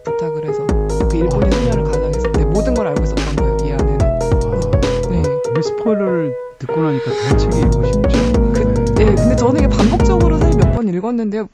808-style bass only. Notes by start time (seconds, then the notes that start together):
0.69 G#1
1.00 G#1
1.42 G#1
2.14 B1
2.25 G#1
2.34 G#1
2.66 B1
2.96 G#1
3.38 G#1
3.79 G#1
4.00 E1
4.32 E1
4.73 E1
5.14 E2
7.31 G#1
7.63 G#1
8.04 G#1
8.25 B1
8.34 G#1
8.96 G#1
9.28 B1
9.59 G#1
10.00 G#1
10.21 G#1
10.41 G#1
10.62 E1